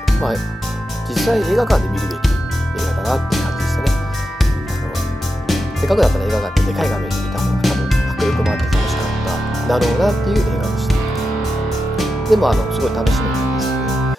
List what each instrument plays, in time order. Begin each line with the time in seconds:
Already playing: clean electric guitar G3 G4
0.08 picked electric bass A1, clean electric guitar A2, glockenspiel G6, kick, closed hi-hat
0.35 picked electric bass A1, clean electric guitar A4, closed hi-hat
0.62 picked electric bass A1, clean electric guitar C4, glockenspiel C6, closed hi-hat
0.88 picked electric bass A1, clean electric guitar E4, closed hi-hat
1.15 picked electric bass A1, clean electric guitar C4, glockenspiel G6, snare, closed hi-hat
1.42 picked electric bass A1, clean electric guitar A4, glockenspiel C6, closed hi-hat
1.69 picked electric bass D1, clean electric guitar E4, kick, closed hi-hat
1.96 clean electric guitar A4, glockenspiel E6, closed hi-hat
2.23 picked electric bass E1, clean electric guitar E2, glockenspiel G6, kick, closed hi-hat
2.50 picked electric bass E1, clean electric guitar E4, closed hi-hat
2.77 picked electric bass E1, clean electric guitar E3, glockenspiel E6, closed hi-hat
3.04 picked electric bass E1, clean electric guitar G3, closed hi-hat
3.32 picked electric bass E1, clean electric guitar E3, glockenspiel G6, snare, closed hi-hat
3.59 picked electric bass E1, clean electric guitar E4, glockenspiel A6, closed hi-hat
3.86 picked electric bass G1, clean electric guitar G3, kick, closed hi-hat
4.13 clean electric guitar E4, glockenspiel A#6, closed hi-hat
4.40 picked electric bass F1, clean electric guitar D2, glockenspiel A6, kick, closed hi-hat
4.67 picked electric bass F1, clean electric guitar F4, closed hi-hat
4.94 picked electric bass F1, clean electric guitar A3, glockenspiel D6, closed hi-hat
5.21 picked electric bass F1, clean electric guitar C4, closed hi-hat
5.48 picked electric bass F1, clean electric guitar A3, glockenspiel A6, snare, closed hi-hat
5.75 picked electric bass F1, clean electric guitar F4, glockenspiel D6, closed hi-hat
6.02 picked electric bass F1, clean electric guitar C4, kick, closed hi-hat
6.29 clean electric guitar F4, glockenspiel F6, closed hi-hat
6.56 picked electric bass G1, clean electric guitar G2, glockenspiel A6, kick, closed hi-hat
6.83 picked electric bass G1, clean electric guitar G4, closed hi-hat
7.10 picked electric bass G1, clean electric guitar G3, glockenspiel F6, closed hi-hat
7.37 picked electric bass B1, clean electric guitar D4, closed hi-hat
7.64 picked electric bass C2, clean electric guitar C3, glockenspiel G6, snare, closed hi-hat
7.91 picked electric bass C2, clean electric guitar C5, glockenspiel A6, kick, closed hi-hat
8.18 picked electric bass E2, clean electric guitar G4, snare
8.32 high tom
8.45 clean electric guitar C5, glockenspiel A#6, mid tom
8.59 floor tom
8.71 picked electric bass D1, overdriven electric guitar D2 A2 D3, clean electric guitar D2, glockenspiel F6, kick, crash
8.99 picked electric bass D1, clean electric guitar A2, closed hi-hat
9.27 picked electric bass D1, clean electric guitar A2, glockenspiel G6, closed hi-hat
9.54 picked electric bass D2, clean electric guitar D3, glockenspiel F6, closed hi-hat
9.81 picked electric bass C2, clean electric guitar E4, glockenspiel F6, snare, closed hi-hat
10.08 clean electric guitar A3, glockenspiel E6, closed hi-hat
10.36 picked electric bass C2, clean electric guitar E4, kick, closed hi-hat
10.63 picked electric bass C2, clean electric guitar A3, glockenspiel D6, closed hi-hat
10.89 picked electric bass D1, overdriven electric guitar D2 A2, clean electric guitar D2, kick, closed hi-hat
10.93 overdriven electric guitar D3
11.17 picked electric bass D2, clean electric guitar A2, glockenspiel F6, closed hi-hat
11.43 picked electric bass D1, clean electric guitar A2, closed hi-hat
11.71 picked electric bass D1, clean electric guitar D3, glockenspiel F6, closed hi-hat
11.98 picked electric bass D1, clean electric guitar E4, glockenspiel D6, snare, closed hi-hat
12.25 picked electric bass D1, clean electric guitar A3, closed hi-hat
12.52 picked electric bass A1, clean electric guitar E4, glockenspiel E6, kick, closed hi-hat
12.79 picked electric bass D1, clean electric guitar A3, snare, closed hi-hat
13.05 picked electric bass C2, clean electric guitar C3, overdriven electric guitar C3 G3, glockenspiel E6, kick, closed hi-hat
13.09 overdriven electric guitar C4
13.33 picked electric bass C2, clean electric guitar G3, closed hi-hat
13.60 picked electric bass C2, clean electric guitar C4, glockenspiel G6, closed hi-hat
13.87 picked electric bass C2, clean electric guitar E4, glockenspiel E6, closed hi-hat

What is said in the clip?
まあ実際映画館で見るべき映画だなっていう感じでしたね。あのせっかくだったら映画館ででかい画面で見た方が多分迫力もあって楽しかっただろうなっていう映画でした。でもあのすごい楽しめてですね。